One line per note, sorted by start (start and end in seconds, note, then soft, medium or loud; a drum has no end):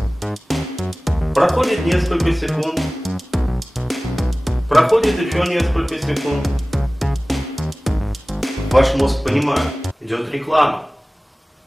0.22 0.34 G#2 loud
0.22 closed hi-hat medium
0.36 closed hi-hat soft
0.50 0.63 D#2 loud
0.50 snare loud
0.50 closed hi-hat medium
0.79 0.91 F#2 medium
0.79 closed hi-hat medium
0.93 closed hi-hat medium
1.07 1.19 D#2 loud
1.07 kick loud
1.07 closed hi-hat medium
1.21 1.33 D#2 medium
1.35 closed hi-hat medium
1.49 1.62 D#2 medium
1.49 closed hi-hat medium
1.63 snare loud
1.63 closed hi-hat medium
1.78 1.90 D#2 medium
1.92 2.04 D#2 medium
1.92 kick loud
1.92 closed hi-hat medium
2.06 closed hi-hat soft
2.20 2.33 D#2 loud
2.20 kick medium
2.20 closed hi-hat medium
2.48 2.61 D#3 medium
2.48 closed hi-hat medium
2.63 closed hi-hat soft
2.77 2.89 D#2 medium
2.77 snare loud
2.77 closed hi-hat medium
3.05 3.17 F#2 medium
3.05 closed hi-hat medium
3.19 closed hi-hat medium
3.34 3.46 B1 loud
3.34 kick loud
3.34 closed hi-hat medium
3.48 3.60 B1 medium
3.62 closed hi-hat medium
3.76 3.88 B1 medium
3.76 closed hi-hat medium
3.90 snare loud
3.90 closed hi-hat medium
4.04 4.16 B1 medium
4.18 4.31 B1 loud
4.18 kick loud
4.18 closed hi-hat medium
4.33 closed hi-hat medium
4.47 4.59 B1 loud
4.47 kick medium
4.47 closed hi-hat medium
4.75 4.87 B2 loud
4.75 closed hi-hat medium
4.89 closed hi-hat soft
5.03 5.15 B1 medium
5.03 snare loud
5.03 closed hi-hat medium
5.32 5.44 D#2 medium
5.32 closed hi-hat medium
5.46 closed hi-hat medium
5.60 5.72 C#2 loud
5.60 kick loud
5.60 closed hi-hat medium
5.74 5.86 C#2 loud
5.88 closed hi-hat medium
6.02 6.15 C#2 loud
6.02 closed hi-hat medium
6.17 snare loud
6.17 closed hi-hat medium
6.31 6.43 C#2 loud
6.45 6.57 C#2 loud
6.45 kick loud
6.45 closed hi-hat medium
6.59 closed hi-hat soft
6.73 6.85 C#2 loud
6.73 kick medium
6.73 closed hi-hat medium
7.01 7.14 C#3 loud
7.01 kick medium
7.01 closed hi-hat medium
7.16 closed hi-hat soft
7.30 7.42 C#2 medium
7.30 snare loud
7.30 closed hi-hat medium
7.58 7.70 D#2 medium
7.58 closed hi-hat medium
7.72 closed hi-hat medium
7.86 7.99 G#1 loud
7.86 kick loud
7.86 closed hi-hat medium
8.00 8.13 G#1 loud
8.15 closed hi-hat medium
8.29 8.41 G#1 medium
8.29 closed hi-hat soft
8.43 snare loud
8.43 closed hi-hat medium
8.57 8.69 G#1 medium
8.71 8.83 G#1 loud
8.71 kick loud
8.71 closed hi-hat medium
8.85 closed hi-hat medium
9.00 9.12 G#1 loud
9.00 kick medium
9.00 closed hi-hat medium
9.28 9.40 G#2 loud
9.28 closed hi-hat medium
9.42 closed hi-hat soft
9.56 9.68 D#2 loud
9.56 snare loud
9.56 closed hi-hat medium
9.84 9.92 F#2 medium
9.84 closed hi-hat medium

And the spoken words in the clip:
Проходит несколько секунд. Проходит еще несколько секунд. Ваш мозг понимает, идет реклама.